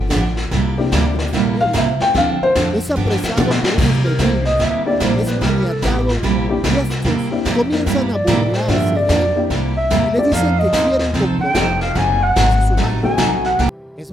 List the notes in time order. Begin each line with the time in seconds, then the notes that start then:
0.10 A1 D3 F3 B3 D4 G4, kick, snare, hi-hat pedal
0.37 snare
0.51 C2 C3 G3 A#3 E4 G4, brush sweep, kick, snare
0.77 A#3 C4 D4 E4 G4
0.92 D2 C3 G3 A#3 E4 G4, kick, snare, hi-hat pedal
1.19 snare
1.33 A#1 C3 G3 A#3 E4 G4, brush sweep, kick, snare
1.61 F5
1.73 C2 C3 G3 A#3 E4 G4, kick, snare, hi-hat pedal
1.78 E5
2.00 G5, muted upright bass stroke, snare
2.14 D2 D3 F3 C4 D4 A4 F5, brush sweep, kick, snare
2.41 C5, muted upright bass stroke
2.55 F2 D3 F3 C4 D4 A4, kick, snare, hi-hat pedal
2.96 G2 D3 F3 B3 D4 G4
3.10 snare
3.23 muted upright bass stroke, snare
3.37 B2 D3 F3 A3 B3 D4 F4 G4, hi-hat pedal, mid tom
3.51 snare
3.64 snare
3.78 C3 G3 A#3 E4 G4, brush sweep, kick, snare, crash
4.04 A#4
4.19 C2 C3 G3 A#3 E4 G4 C5, kick, snare, hi-hat pedal
4.45 D#5, snare
4.59 D2 C3 G3 A#3 E4 G4 E5, brush sweep, kick, snare
4.86 A#3 C4 D4 E4 G4 D5
5.00 A#1 C3 G3 A#3 E4 G4 C5, kick, snare, hi-hat pedal
5.27 B4, snare
5.41 C2 C3 G3 A#3 E4 G4 A#4, brush sweep, kick, snare
5.68 A4
5.82 A1 C3 G3 A#3 E4 G4, kick, snare, hi-hat pedal
6.09 F4, snare
6.23 A#1 C3 G3 A#3 E4 G4, brush sweep, kick, snare
6.49 A#3 C4 D4 E4 G4
6.64 C2 C3 G3 A#3 E4 G4, kick, snare, hi-hat pedal
6.90 snare
7.04 E2 C3 G3 A#3 E4 G4, brush sweep, kick, snare
7.31 A#3 C4 D4 E4 G4
7.45 F2 C3 G3 A#3 E4 G4, kick, snare, hi-hat pedal
7.72 A#3 C4 D4 E4 A#4, snare
7.86 G2 C3 G3 A#3 E4 G4, brush sweep, kick, snare
8.14 D5
8.27 A2 C3 G3 A#3 E4 G4, kick, snare, hi-hat pedal
8.54 C5, snare
8.68 G2 D3 F3 G3 A#3 D4 F4 G4 E5, brush sweep, kick, snare
8.96 D5
9.09 F2 D3 F3 A#3 D4 G4, kick, snare, hi-hat pedal
9.36 A#3 C4 D4 E4 G4
9.50 C2 C3 G3 A#3 E4 G4, brush sweep, kick, snare
9.77 E5
9.90 E2 C3 G3 A#3 E4 G4, kick, snare, hi-hat pedal
10.17 A3 C4 D#4 F4 G4 D5
10.32 F2 F3 C4 D#4 A4 F5, brush sweep, kick, snare
10.59 D#5
10.73 D#2 F3 C4 D#4 A4, kick, snare, hi-hat pedal
10.99 snare
11.14 C2 F3 C4 D#4 A4, brush sweep, kick, snare
11.40 G5, muted upright bass stroke
11.53 F1 F3 A3 C4 D#4 F4 G4 A4, kick, snare, hi-hat pedal
11.81 F5, snare
11.95 F#1 C3 F#3 A3 D#4 F#4 G#5, brush sweep, kick, snare
12.23 F#5
12.36 G#1 C3 F#3 A3 D#4 F#4, kick, snare, hi-hat pedal
12.77 A1 C3 F#3 A3 D#4 F#4, brush sweep, kick, snare
13.03 A3 C4 D#4 F#4 A4 G#5, muted upright bass stroke
13.18 B1 C3 F#3 A3 D#4 F#4, kick, snare, hi-hat pedal
13.44 F#5, snare
13.59 C2 C3 G3 A#3 E4 G4 A#5, brush sweep, kick, snare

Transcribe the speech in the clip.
té y mientras la bebe, es apresado por unos beduinos, es maniatado y estos comienzan a burlarse de él y le dicen que quieren comprobar si su magia es